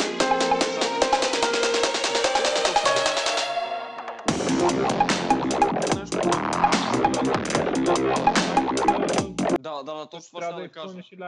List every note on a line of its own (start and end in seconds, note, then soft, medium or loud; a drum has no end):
0.00 1.00 A#2 medium
0.00 1.00 C#3 medium
0.00 0.98 F3 medium
0.00 0.12 G#3 medium
0.00 0.12 G#4 medium
0.00 2.62 A#4 medium
0.00 riser medium
0.20 0.94 C4 medium
0.20 0.94 C5 medium
0.20 kick loud
0.20 snare medium
0.20 closed hi-hat medium
0.31 low woodblock medium
0.41 snare medium
0.41 closed hi-hat soft
0.51 low woodblock medium
0.61 kick loud
0.61 snare medium
0.61 closed hi-hat medium
0.81 snare medium
1.02 2.63 G#2 medium
1.02 2.63 D#3 medium
1.02 1.26 C4 medium
1.02 2.63 C4 medium
1.02 1.26 C5 loud
1.02 kick loud
1.02 snare medium
1.02 closed hi-hat medium
1.13 snare medium
1.13 low woodblock medium
1.22 snare medium
1.22 closed hi-hat medium
1.33 snare medium
1.33 closed hi-hat medium
1.43 2.17 A#3 medium
1.43 2.17 A#4 loud
1.43 kick loud
1.43 snare medium
1.43 closed hi-hat medium
1.53 snare medium
1.63 snare medium
1.63 closed hi-hat medium
1.74 snare medium
1.83 kick loud
1.83 snare medium
1.83 closed hi-hat medium
1.94 snare medium
2.04 snare loud
2.04 closed hi-hat medium
2.15 snare medium
2.24 2.78 C4 medium
2.24 2.78 C5 medium
2.24 kick loud
2.24 snare loud
2.24 closed hi-hat medium
2.35 snare medium
2.35 low woodblock medium
2.45 snare loud
2.55 snare medium
2.65 4.27 D#2 medium
2.65 4.27 D#3 medium
2.65 4.27 A#3 medium
2.65 4.27 F#4 loud
2.65 kick loud
2.65 snare loud
2.65 closed hi-hat medium
2.76 snare medium
2.76 low woodblock medium
2.85 3.39 C#4 medium
2.85 3.39 C#5 loud
2.85 snare loud
2.85 closed hi-hat medium
2.96 snare medium
2.96 closed hi-hat medium
3.06 kick loud
3.06 snare loud
3.06 closed hi-hat medium
3.17 snare medium
3.26 snare loud
3.26 closed hi-hat medium
3.37 snare medium
3.98 high tom medium
4.08 mid tom medium
4.19 mid tom medium
4.28 4.47 F1 medium
4.28 kick loud
4.28 closed hi-hat medium
4.28 crash loud
4.28 impact medium
4.49 4.88 C2 medium
4.49 closed hi-hat medium
4.60 4.66 F3 medium
4.60 4.66 C4 medium
4.60 4.66 F4 medium
4.60 closed hi-hat soft
4.69 closed hi-hat medium
4.89 5.29 F1 loud
4.89 closed hi-hat medium
5.00 low woodblock medium
5.10 snare loud
5.10 clap medium
5.10 closed hi-hat medium
5.30 5.70 C2 loud
5.30 closed hi-hat medium
5.30 low woodblock medium
5.51 closed hi-hat medium
5.62 closed hi-hat soft
5.62 low woodblock medium
5.71 5.90 F1 loud
5.82 closed hi-hat soft
5.87 closed hi-hat medium
5.92 kick loud
5.92 closed hi-hat medium
6.12 6.31 F#1 loud
6.12 closed hi-hat medium
6.23 6.29 F3 medium
6.23 6.29 C4 medium
6.23 6.29 F4 medium
6.23 closed hi-hat soft
6.32 6.51 D#1 medium
6.32 closed hi-hat medium
6.53 6.92 F1 loud
6.53 closed hi-hat medium
6.64 low woodblock medium
6.73 snare loud
6.73 clap medium
6.73 closed hi-hat medium
6.94 7.33 C2 loud
6.94 closed hi-hat medium
7.04 kick medium
7.04 low woodblock medium
7.14 closed hi-hat medium
7.25 closed hi-hat soft
7.34 7.53 D#1 loud
7.34 kick loud
7.45 closed hi-hat soft
7.50 closed hi-hat medium
7.55 7.74 F1 loud
7.55 kick loud
7.55 closed hi-hat medium
7.75 8.15 C2 medium
7.75 closed hi-hat medium
7.86 7.92 F3 medium
7.86 7.92 C4 medium
7.86 7.92 F4 medium
7.86 closed hi-hat soft
7.96 closed hi-hat medium
8.16 8.55 F1 loud
8.16 closed hi-hat medium
8.27 low woodblock medium
8.36 snare loud
8.36 clap medium
8.36 closed hi-hat medium
8.57 8.96 C2 medium
8.57 closed hi-hat soft
8.57 low woodblock medium
8.77 closed hi-hat medium
8.88 closed hi-hat soft
8.88 low woodblock medium
8.98 9.17 F1 loud
9.09 closed hi-hat soft
9.13 closed hi-hat medium
9.18 kick loud
9.18 closed hi-hat medium
9.38 9.56 F#1 medium
9.38 closed hi-hat medium
9.49 9.56 F3 medium
9.49 9.56 C4 medium
9.49 9.56 F4 medium
9.49 closed hi-hat soft